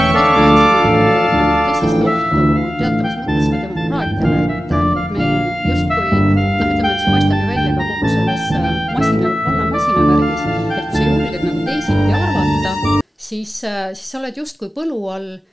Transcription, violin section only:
0.00 0.37 C#6 loud
0.37 0.85 D6 medium
0.85 1.81 A5 medium
1.82 2.06 G5 medium
2.07 2.31 F5 soft
9.95 10.88 A5 medium
10.93 11.88 F5 medium
11.88 13.01 A#5 medium

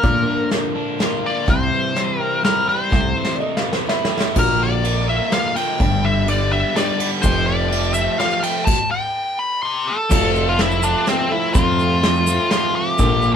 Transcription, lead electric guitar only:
0.00 0.49 A#4 medium
1.26 1.50 D5 loud
1.50 2.19 C5 loud
2.19 2.44 A#4 loud
2.45 2.68 A#4 medium
2.69 3.36 C5 medium
4.39 4.62 A#4 medium
4.63 5.06 D5 medium
5.09 5.33 E5 medium
5.33 5.57 F5 medium
5.56 6.05 G5 loud
6.05 6.29 E5 medium
6.30 6.52 D5 medium
6.53 6.76 E5 medium
6.77 7.09 D5 medium
7.22 7.47 C5 medium
7.46 7.94 D5 loud
7.94 8.19 E5 medium
8.19 8.44 F5 medium
8.43 8.65 G5 loud
8.65 8.91 A5 loud
8.91 9.40 G5 loud
9.39 9.62 B5 loud
9.63 9.88 G4 loud
9.63 9.96 C6 medium
9.87 10.49 A4 loud
10.49 10.60 F4 loud
10.60 10.84 E4 medium
10.84 11.08 D4 loud
11.09 11.32 C4 medium
11.32 11.53 E4 loud
11.54 12.50 F4 loud
12.52 12.75 F4 loud
12.76 13.31 G4 loud

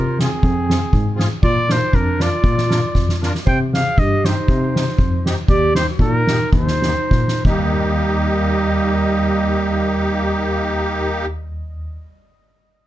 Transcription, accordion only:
0.19 0.30 C4 medium
0.19 0.30 F4 medium
0.19 0.30 G#4 medium
0.68 0.79 C4 medium
0.68 0.80 F4 soft
0.68 0.80 G#4 medium
1.15 1.28 C4 medium
1.15 1.28 F4 medium
1.15 1.28 G#4 medium
1.68 1.79 D4 medium
1.68 1.80 F4 medium
1.68 1.79 A#4 medium
2.18 2.29 D4 medium
2.18 2.30 F4 medium
2.18 2.30 A#4 medium
2.69 2.80 D4 medium
2.69 2.80 F4 soft
2.69 2.81 A#4 medium
3.21 3.32 D4 medium
3.21 3.33 F4 medium
3.21 3.33 A#4 medium
3.73 3.84 C4 soft
3.73 3.84 D#4 soft
3.73 3.84 G4 medium
4.25 4.35 C4 medium
4.25 4.35 D#4 medium
4.25 4.36 G4 medium
4.74 4.85 C4 medium
4.74 4.85 D#4 medium
4.74 4.85 G4 medium
5.25 5.35 C4 medium
5.25 5.36 D#4 medium
5.25 5.36 G4 medium
5.75 5.86 A#3 soft
5.75 5.85 D#4 medium
5.75 5.86 G4 medium
6.26 6.38 A#3 medium
6.26 6.39 D#4 medium
6.26 6.39 G4 medium
6.82 6.95 A#3 medium
6.82 6.95 D#4 medium
6.82 6.95 G4 medium
7.45 11.26 A#3 medium
7.45 11.26 D#4 medium
7.45 11.26 G4 loud

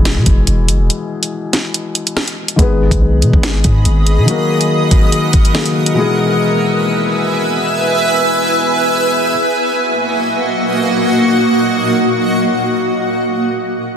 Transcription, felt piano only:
0.00 2.54 B2 medium
0.00 2.54 E3 medium
0.00 2.55 G#3 medium
0.00 2.56 E4 medium
0.00 2.56 G#4 medium
2.56 4.23 D#3 medium
2.56 4.24 G#3 medium
2.56 4.25 B3 medium
2.60 4.25 G#4 medium
2.60 4.26 B4 medium
4.25 5.51 D#3 medium
4.25 5.51 F#3 medium
4.25 5.52 A#3 medium
4.29 5.53 F#4 medium
4.29 5.54 A#4 medium
5.53 5.96 D#3 soft
5.53 5.97 F#3 soft
5.53 5.97 A#3 soft
5.53 5.97 F#4 soft
5.53 5.98 G#4 medium
5.94 9.30 B2 medium
5.94 9.30 E3 medium
5.94 9.31 G#3 medium
5.98 9.32 E4 medium
5.98 9.32 G#4 medium

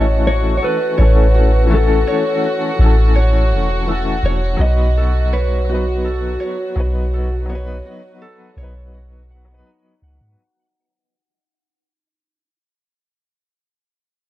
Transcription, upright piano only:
0.00 0.97 E3 medium
0.00 0.99 A3 medium
0.00 1.00 C#4 medium
0.00 1.02 A4 loud
0.97 1.65 E3 medium
0.97 1.67 A3 medium
0.97 1.67 C#4 medium
1.02 1.68 A4 medium
1.67 2.73 E3 medium
1.67 2.74 A3 medium
1.73 2.76 C#4 medium
1.73 2.78 A4 loud
2.76 3.82 E3 medium
2.76 3.83 A3 medium
2.82 3.85 C#4 medium
2.82 3.86 A4 medium
3.86 4.55 E3 medium
3.86 4.56 A3 medium
3.86 4.56 C#4 medium
3.91 4.57 A4 medium
4.57 5.62 F#3 medium
4.57 5.64 B3 medium
4.63 5.65 D#4 medium
4.63 5.67 B4 loud
5.64 6.71 F#3 medium
5.64 6.72 B3 medium
5.71 6.74 D#4 medium
5.71 6.75 B4 medium
6.76 7.44 F#3 medium
6.76 7.45 B3 medium
6.76 7.46 D#4 medium
6.80 7.46 B4 medium
7.46 8.52 F#3 medium
7.46 8.53 B3 medium
7.52 8.55 D#4 medium
7.52 8.56 B4 loud
8.54 9.43 F#3 medium
8.54 9.45 B3 medium
8.60 9.46 D#4 medium
8.60 9.48 B4 medium
9.45 10.32 F#3 medium
9.45 10.33 B3 medium
9.51 10.35 D#4 medium
9.51 10.36 B4 loud

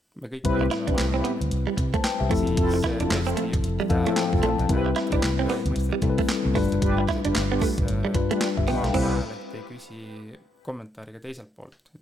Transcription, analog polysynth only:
0.45 0.66 C4 medium
0.45 0.66 E4 medium
0.45 0.66 G4 medium
0.45 0.66 B4 loud
0.87 1.05 C4 medium
0.87 1.05 E4 medium
0.87 1.05 G4 medium
0.87 1.05 B4 medium
1.14 1.32 C4 medium
1.14 1.32 E4 medium
1.14 1.32 G4 medium
1.14 1.32 B4 medium
2.57 2.78 C4 loud
2.57 2.78 E4 medium
2.57 2.78 F4 medium
2.57 2.78 A4 loud
3.00 3.17 C4 medium
3.00 3.18 E4 medium
3.00 3.18 F4 medium
3.00 3.18 A4 medium
3.26 3.44 C4 medium
3.26 3.44 E4 medium
3.26 3.44 F4 medium
3.26 3.44 A4 medium
4.06 4.23 C4 medium
4.06 4.23 E4 medium
4.06 4.24 F4 medium
4.06 4.24 A4 medium
4.32 4.50 C4 medium
4.32 4.50 E4 medium
4.32 4.50 F4 medium
4.32 4.50 A4 medium
4.69 4.90 C4 medium
4.69 4.90 E4 medium
4.69 4.91 G4 medium
4.69 4.91 B4 loud
5.12 5.30 C4 medium
5.12 5.30 E4 medium
5.12 5.30 G4 medium
5.12 5.30 B4 medium
5.38 5.56 C4 medium
5.38 5.56 E4 medium
5.38 5.56 G4 medium
5.38 5.57 B4 medium
6.82 7.03 D4 loud
6.82 7.03 F4 medium
6.82 7.03 G4 medium
6.82 7.03 B4 loud
7.24 7.42 D4 medium
7.24 7.42 F4 medium
7.24 7.42 G4 medium
7.24 7.42 B4 medium
7.50 7.68 D4 medium
7.50 7.68 F4 medium
7.50 7.69 G4 medium
7.50 7.69 B4 medium
8.30 8.48 D4 medium
8.30 8.48 F4 medium
8.30 8.48 G4 medium
8.30 8.48 B4 medium
8.67 8.88 D4 medium
8.67 8.88 F4 medium
8.67 8.88 G4 medium
8.67 8.88 B4 medium
8.93 9.14 C4 medium
8.93 9.15 E4 medium
8.93 9.15 G4 medium
8.93 9.15 B4 loud

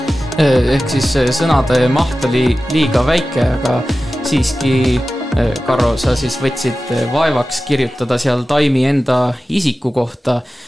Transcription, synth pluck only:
0.08 0.16 A#4 loud
0.21 0.31 D#4 medium
0.32 0.44 D#4 medium
0.56 0.68 D#4 medium
0.68 0.79 C#4 loud
0.80 0.88 A#4 loud
0.92 1.02 D#4 medium
1.03 1.15 D#4 medium
1.27 1.39 D#4 medium
1.40 1.51 C#4 medium
1.51 1.59 A#4 loud
1.64 1.74 D#4 medium
1.75 1.87 D#4 medium
1.99 2.10 D#4 medium
2.11 2.22 C#4 loud
2.22 2.31 A#4 loud
2.35 2.45 D#4 medium
2.46 2.58 D#4 medium
2.70 2.82 D#4 medium
2.82 2.93 C#4 loud
2.94 3.02 A#4 loud
3.06 3.17 D#4 medium
3.18 3.29 D#4 medium
3.42 3.53 D#4 medium
3.54 3.65 C#4 loud
3.65 3.74 A#4 loud
3.78 3.88 D#4 medium
3.89 4.01 D#4 medium
4.13 4.25 D#4 medium
4.25 4.36 C#4 loud
4.37 4.45 A#4 loud
4.49 4.59 D#4 medium
4.61 4.72 D#4 medium
4.84 4.96 D#4 medium
4.97 5.08 C#4 loud
5.08 5.16 A#4 loud
5.21 5.31 D#4 medium
5.32 5.44 D#4 medium
5.56 5.61 D#4 medium
5.68 5.76 F4 loud
5.80 5.85 A#4 loud
5.92 6.03 F4 medium
6.03 6.26 D#4 medium

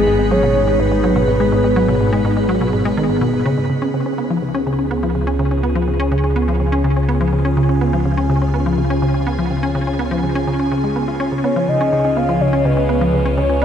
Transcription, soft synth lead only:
0.00 0.33 G#4 loud
0.31 0.73 C#5 loud
0.73 0.81 C#5 medium
0.80 3.22 B4 loud
11.44 11.70 C#5 loud
11.68 12.18 D#5 loud
12.17 12.42 F5 loud
12.41 12.66 C#5 loud
12.65 13.37 B4 loud
13.38 13.63 C#5 loud

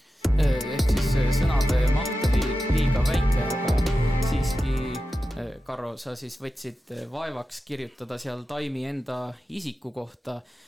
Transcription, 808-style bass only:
0.25 0.51 G1 medium
0.89 0.96 C2 medium
0.97 1.68 F1 loud
1.70 1.96 G1 loud
2.33 2.41 C2 medium
2.69 3.13 F1 loud
3.14 3.40 F1 loud
3.78 3.86 A1 medium
3.86 4.57 D#1 medium
4.59 4.85 F1 loud
5.23 5.50 A1 medium
5.49 5.93 F1 loud

